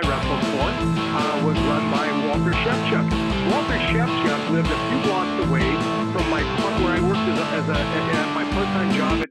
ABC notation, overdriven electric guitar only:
X:1
M:4/4
L:1/8
Q:1/4=156
K:Am
V:1 name="Overdriven electric guitar" clef=bass
[A,,E,A,] [C,G,C] [A,,E,A,] [E,B,E] [A,,E,] [A,,E,A,] [D,A,D] [A,,E,] | [A,,E,A,]2 [D,A,D]2 [A,,E,] [A,,E,A,]2 [A,,E,] | [A,,E,A,] [C,G,C] [A,,E,A,] [E,B,E] [A,,E,] [A,,E,A,] [D,A,D] [A,,E,] | [A,,E,A,]2 [D,A,D]2 [A,,E,] [A,,E,A,]2 [A,,E,] |
[A,,E,A,] [C,G,C] [A,,E,A,] [E,B,E] [A,,E,] [A,,E,A,] [D,A,D] [A,,E,] | [A,,E,A,]2 [D,A,D]2 [G,,D,G,]2 [C,G,C] [A,,E,A,] |]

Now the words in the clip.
wrestled for, uh, was run by Walter Shefchyk. Walter Shefchyk lived a few blocks away from my part where I worked as a, as a at my part-time job at